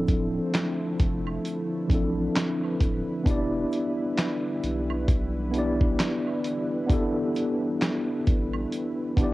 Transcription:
Already playing: sub bass D1, analog synth pad D3 F3 A3 C4 E4, tine electric piano F3 C4 D4 E4 A4
0.07 kick, closed hi-hat, shaker
0.54 snare, clap, closed hi-hat, shaker
0.99 sub bass F1, kick, closed hi-hat, shaker
1.27 high woodblock
1.44 analog synth pad B4, closed hi-hat, shaker
1.88 sub bass A1, tine electric piano F3 C4 D4, kick, closed hi-hat, shaker
1.93 tine electric piano E4 A4
2.36 snare, clap, closed hi-hat, shaker
2.64 high woodblock
2.81 sub bass D1, kick, closed hi-hat, shaker
3.24 sub bass E1, analog synth pad E3 G3, tine electric piano B3 D4 E4, kick, closed hi-hat, shaker
3.29 tine electric piano G4 D5
3.71 closed hi-hat, shaker
4.17 snare, clap, closed hi-hat, shaker
4.63 sub bass B1, closed hi-hat, shaker
4.90 high woodblock
5.08 kick, closed hi-hat, shaker
5.52 tine electric piano B3 D4 E4, closed hi-hat, shaker
5.57 tine electric piano G4 D5
5.81 kick
6.00 snare, clap, closed hi-hat, shaker
6.27 high woodblock
6.44 closed hi-hat, shaker
6.87 tine electric piano B3 D4 E4, kick, closed hi-hat
6.91 tine electric piano G4 A4, shaker
7.35 closed hi-hat, shaker
7.81 snare, clap, closed hi-hat, shaker
8.26 sub bass A1, kick, closed hi-hat, shaker
8.53 high woodblock
8.72 closed hi-hat, shaker
9.16 sub bass G1, tine electric piano B3 D4 E4, kick, closed hi-hat, shaker
9.21 tine electric piano G4 D5

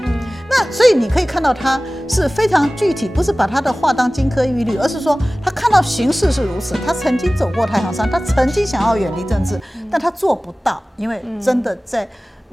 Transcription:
0.03 steel-string acoustic guitar E2, double bass E2, clean electric guitar G#4, kick, closed hi-hat
0.33 closed hi-hat
0.57 steel-string acoustic guitar E3 G#3 B3 E4, pedal steel guitar F#4 B4 E5, cross-stick, closed hi-hat
0.82 pedal steel guitar G#4, upright piano B4, closed hi-hat
0.97 upright piano C#5
1.09 double bass B1, steel-string acoustic guitar B2, upright piano D#5, kick, closed hi-hat
1.33 upright piano E5, closed hi-hat
1.47 upright piano F#5
1.60 steel-string acoustic guitar E3 G#3 B3 E4, cross-stick, closed hi-hat
1.74 upright piano G#5
1.87 closed hi-hat
2.12 double bass A1, steel-string acoustic guitar A2, upright piano A5, kick, closed hi-hat
2.39 closed hi-hat
2.63 steel-string acoustic guitar E3 A3 C#4 E4, pedal steel guitar G#4 C#5 E5, cross-stick, closed hi-hat
2.84 pedal steel guitar A4
2.90 closed hi-hat
3.15 steel-string acoustic guitar E2, double bass E2, kick, closed hi-hat
3.41 closed hi-hat
3.66 steel-string acoustic guitar E3 A3 C#4 E4, cross-stick, closed hi-hat
3.92 closed hi-hat
4.18 double bass A1, steel-string acoustic guitar A2, kick, closed hi-hat
4.43 closed hi-hat
4.68 steel-string acoustic guitar E3 A3 C#4 E4, cross-stick, closed hi-hat
4.94 steel-string acoustic guitar C#4 E4, closed hi-hat
5.19 double bass G#1, steel-string acoustic guitar E2, kick, closed hi-hat
5.46 closed hi-hat
5.70 double bass A1, steel-string acoustic guitar E3 A3 C#4 E4, cross-stick, closed hi-hat
5.98 snare
6.10 snare
6.23 double bass B1, steel-string acoustic guitar B2, pedal steel guitar F#4 C#5 D#5, kick, crash
6.49 pedal steel guitar B4
6.74 steel-string acoustic guitar F#3 B3 D#4 F#4, clean electric guitar B4, snare
7.02 clean electric guitar C#5
7.25 steel-string acoustic guitar F#2, double bass F#2, clean electric guitar D#5, kick, open hi-hat
7.54 clean electric guitar D#5
7.77 steel-string acoustic guitar F#3 B3 D#4 F#4, snare, open hi-hat
8.03 clean electric guitar F#5, kick
8.29 double bass B1, steel-string acoustic guitar B2, clean electric guitar F#5, kick, open hi-hat
8.80 steel-string acoustic guitar F#3 B3 D#4 F#4, snare, open hi-hat
8.98 clean electric guitar E5
9.08 upright piano A#5
9.13 upright piano B5
9.31 double bass F#2, steel-string acoustic guitar C#3, upright piano G#5, kick, open hi-hat
9.48 upright piano F#5

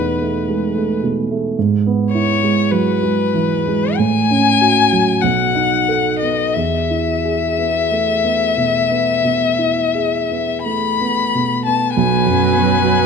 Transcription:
Already playing: grand piano E2 B2 G#3 A3 B3 D#4, violin B4
0.21 grand piano A3
0.48 grand piano G#3
0.76 grand piano A3
1.03 grand piano B2
1.31 grand piano A3
1.59 grand piano G#2
1.86 grand piano B3
2.13 grand piano E4, violin C#5
2.43 grand piano G#3
2.71 grand piano F#3, violin B4
3.03 grand piano G#3
3.34 grand piano E3
3.67 grand piano G#3
3.96 grand piano A2, violin G#5
4.30 grand piano C#4
4.61 grand piano F#4
4.92 grand piano F#3
5.21 grand piano B1, violin F#5
5.55 grand piano D#4
5.88 grand piano A4
6.19 grand piano B3, violin D#5
6.54 grand piano E2, violin E5
6.90 grand piano E4
7.25 grand piano G#4
7.58 grand piano B3
7.91 grand piano A3
8.24 grand piano B3
8.57 grand piano B2
8.91 grand piano B3
9.24 grand piano B2
9.58 grand piano E4
9.95 grand piano G#4
10.31 grand piano B3
10.64 grand piano A3, violin B5
11.01 grand piano B3
11.35 grand piano B2
11.66 grand piano B3, violin A5
11.95 grand piano B1, cello F#3, viola B4, violin G#5
12.26 grand piano F#2
12.55 grand piano B3
12.84 grand piano F#4

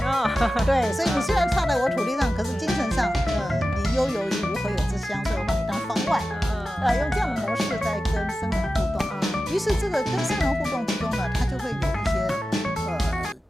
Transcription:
0.00 fingered electric bass G#1, clean electric guitar C#5
0.12 clean electric guitar B4, closed hi-hat
0.25 fingered electric bass D2, clean electric guitar D5
0.36 clean electric guitar C#5, kick, snare, closed hi-hat
0.59 fingered electric bass F2, clean electric guitar B4, kick, closed hi-hat
0.82 clean electric guitar A4, snare, closed hi-hat
1.05 fingered electric bass C2, clean electric guitar G4, snare, closed hi-hat
1.17 clean electric guitar D5
1.29 fingered electric bass F3, clean electric guitar C5, kick, closed hi-hat
1.41 clean electric guitar F5
1.52 fingered electric bass C2, kick, closed hi-hat
1.64 fingered electric bass C2, clean electric guitar E5
1.75 clean electric guitar C5, closed hi-hat
1.86 fingered electric bass F3, clean electric guitar E5
1.97 clean electric guitar D5, closed hi-hat
2.21 fingered electric bass F2, clean electric guitar B4, kick, closed hi-hat
2.44 clean electric guitar A4, closed hi-hat
2.68 fingered electric bass C2, clean electric guitar G4, snare, closed hi-hat
2.79 clean electric guitar D5
2.91 fingered electric bass F3, clean electric guitar C5, kick, snare, closed hi-hat
3.03 clean electric guitar F5
3.15 fingered electric bass C2, kick, snare
3.26 fingered electric bass C2, clean electric guitar E5, snare
3.38 clean electric guitar C5, high tom
3.49 fingered electric bass D#2, clean electric guitar E5, mid tom
3.61 clean electric guitar D5, mid tom
3.73 floor tom
3.85 fingered electric bass E2, clean electric guitar E5, kick, crash
4.08 fingered electric bass E3, clean electric guitar D5, closed hi-hat
4.21 clean electric guitar B4
4.31 snare, closed hi-hat
4.42 fingered electric bass E2, clean electric guitar D5
4.54 fingered electric bass B1, clean electric guitar B4, closed hi-hat
4.68 clean electric guitar G#4
4.77 kick, closed hi-hat
4.91 clean electric guitar F#4
5.02 clean electric guitar G#4, closed hi-hat
5.14 fingered electric bass C#3
5.25 clean electric guitar E4, kick, snare, closed hi-hat
5.37 fingered electric bass G#2, clean electric guitar G#4
5.48 fingered electric bass A1, clean electric guitar E5, kick, closed hi-hat
5.72 fingered electric bass A2, clean electric guitar C#5, snare, closed hi-hat
5.84 clean electric guitar A4
5.95 snare, closed hi-hat
6.07 fingered electric bass A1, clean electric guitar C#5
6.19 fingered electric bass E2, clean electric guitar A4, snare, closed hi-hat
6.31 clean electric guitar G#4
6.42 kick, closed hi-hat
6.54 clean electric guitar F#4
6.66 clean electric guitar G#4, closed hi-hat
6.77 fingered electric bass F#2
6.89 clean electric guitar E4, kick, closed hi-hat
7.01 fingered electric bass C#2, clean electric guitar G#4
7.12 fingered electric bass A1, clean electric guitar F#5, kick, closed hi-hat
7.36 fingered electric bass A2, clean electric guitar E5, closed hi-hat
7.48 clean electric guitar C#5
7.59 snare, closed hi-hat
7.71 fingered electric bass A1, clean electric guitar E5
7.81 fingered electric bass E2, clean electric guitar C#5, closed hi-hat
7.93 clean electric guitar A4
8.05 kick, closed hi-hat
8.16 clean electric guitar G4
8.29 clean electric guitar A4, closed hi-hat
8.42 fingered electric bass F#2
8.52 clean electric guitar E4, kick, closed hi-hat
8.64 fingered electric bass C#2, clean electric guitar G4
8.75 fingered electric bass D2, clean electric guitar E5, kick, closed hi-hat
8.99 fingered electric bass D3, clean electric guitar D5, closed hi-hat
9.11 clean electric guitar B4
9.22 snare, closed hi-hat
9.34 fingered electric bass D2, clean electric guitar D5
9.46 fingered electric bass A1, clean electric guitar B4, snare, closed hi-hat
9.58 clean electric guitar A4
9.69 kick, snare, closed hi-hat
9.81 clean electric guitar G#4
9.94 clean electric guitar A4, closed hi-hat
10.06 fingered electric bass B2, snare
10.17 clean electric guitar E4, snare
10.29 fingered electric bass D2, clean electric guitar G#4, snare
10.40 fingered electric bass E2, clean electric guitar E5, kick, closed hi-hat
10.64 fingered electric bass E3, clean electric guitar D5, snare, closed hi-hat
10.77 clean electric guitar B4
10.88 snare, closed hi-hat
11.00 fingered electric bass E2, clean electric guitar D5
11.11 fingered electric bass B1, clean electric guitar B4, snare, closed hi-hat
11.24 clean electric guitar G#4
11.35 kick, snare, closed hi-hat
11.48 clean electric guitar F#4
11.59 clean electric guitar G#4, closed hi-hat
11.72 fingered electric bass C#3
11.82 clean electric guitar E4, kick, closed hi-hat
11.94 fingered electric bass G#2, clean electric guitar G#4
12.06 fingered electric bass A1, clean electric guitar E5, kick, closed hi-hat
12.29 fingered electric bass A2, clean electric guitar C#5, closed hi-hat
12.42 clean electric guitar A4
12.52 snare, closed hi-hat
12.65 fingered electric bass A1, clean electric guitar C#5
12.76 fingered electric bass E2, clean electric guitar A4, closed hi-hat
12.88 clean electric guitar G#4
13.00 kick, snare, closed hi-hat
13.13 clean electric guitar F#4
13.23 clean electric guitar G#4, snare, closed hi-hat

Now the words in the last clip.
啊，对，所以你虽然差在我土地上，可是精神上，呃，你悠游于无何有之乡，所以我把你当方外。嗯呃，用这样的模式在跟僧人互动。于是这个跟僧人互动之中呢，他就会有一些呃